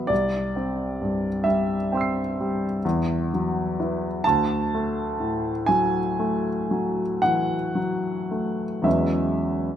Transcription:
Already playing: E3 F#3 B3 E5
0.07 C2 D5
0.56 C4
1.02 G2
1.44 G3 E5
1.92 C4 G5 C6
1.97 E6 C7
2.40 G3
2.85 E2
3.34 F#3
3.80 E4 B4
4.24 D2 A5
4.74 A3
5.20 A2
5.66 F#3 G#5
6.19 A3
6.71 F#3
7.22 E3 F#5
7.75 F#3
8.31 A3
8.82 E2 F#3 G#3 C#4 B4 E5

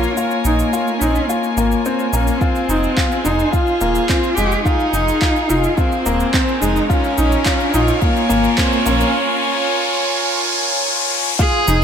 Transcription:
Already playing: F4 A#4 C#5 G#5
0.03 shaker
0.15 A#3 F4, shaker
0.31 shaker
0.45 A#1 D#4, shaker
0.59 shaker
0.73 F4, shaker
0.88 shaker
0.98 A#1 C#4 D#4, shaker
1.15 shaker
1.26 A#3 F4, shaker
1.43 shaker
1.57 G#1 A#3, shaker
1.72 shaker
1.85 C4, shaker
1.99 shaker
2.12 A#1 A#3 C#4, shaker
2.27 shaker
2.39 C4 F4 G#4 C5, kick, riser, shaker
2.55 shaker
2.69 F1 D#4, shaker
2.84 shaker
2.97 F4, kick, clap, shaker
3.12 shaker
3.23 F1 D#4, shaker
3.39 shaker
3.52 F4, kick, shaker
3.67 shaker
3.81 D#1 A#3, shaker
3.95 shaker
4.09 C4, kick, clap, shaker
4.24 shaker
4.34 F1 G#3 G4, shaker
4.52 shaker
4.63 D#4 F4 A#4, kick, shaker
4.80 shaker
4.93 F1 D#4, shaker
5.08 shaker
5.21 F4, kick, clap, shaker
5.36 shaker
5.49 F1 D#4 F4, shaker
5.64 shaker
5.77 C4 F4, kick, shaker
5.92 shaker
6.06 D#1 A#3, shaker
6.20 shaker
6.34 C4, kick, clap, shaker
6.48 shaker
6.60 F1 G#3 D#4, shaker
6.76 shaker
6.89 C#4 F4 C#5 G#5, kick, shaker
7.04 shaker
7.18 A#1 D#4, shaker
7.32 shaker
7.46 F4, kick, clap, shaker
7.60 shaker
7.74 A#1 D#4 F4, shaker
7.88 shaker
8.02 A#3 F4, kick, shaker
8.16 shaker
8.29 G#1 A#3, shaker
8.44 shaker
8.58 C4, kick, clap, shaker
8.72 shaker
8.86 A#1 A#3 C#4, shaker
9.00 shaker
11.39 F4 G#4 C5 G#5, kick, shaker
11.67 F1 D#4, shaker

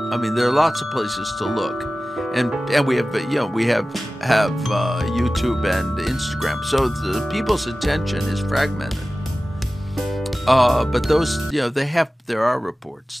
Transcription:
Already playing: A2 E4 F#4 D5 E6
0.40 F#6
0.75 D6
1.45 E4 F#4 D5
2.16 E4 F#4 B4
2.52 C#3 C#4 A4 B4
3.95 snare
4.29 C#4 A4 C#5, high tom
4.48 high tom
4.66 C#6, mid tom
5.00 C#4 A4 B4, floor tom
5.19 floor tom
5.35 D2 A2 E4 F#4 D5 E6, kick, closed hi-hat
5.72 closed hi-hat
6.07 D2 F#6, kick, snare, closed hi-hat
6.42 D6, closed hi-hat
6.78 D2, kick, closed hi-hat
7.13 E4 F#4 D5, closed hi-hat
7.49 kick, snare, closed hi-hat
7.83 G1 G2 D3 D4 G4 B4, kick, closed hi-hat
8.20 G1, closed hi-hat
8.57 closed hi-hat
8.91 G1, kick, snare, closed hi-hat
9.26 closed hi-hat, floor tom
9.62 G1, kick, closed hi-hat
9.97 D4 G4 B4, closed hi-hat
10.33 F#1 E6, kick, snare, closed hi-hat
10.68 C#2 D4 G4 A4, closed hi-hat
11.04 D2 A2 E4 F#4 D5 F#6, kick, closed hi-hat
11.40 closed hi-hat

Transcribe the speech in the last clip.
I mean, there are lots of places to look, and and we have you know we have have uh, YouTube and Instagram. So the people's attention is fragmented. Uh, but those, you know, they have there are reports.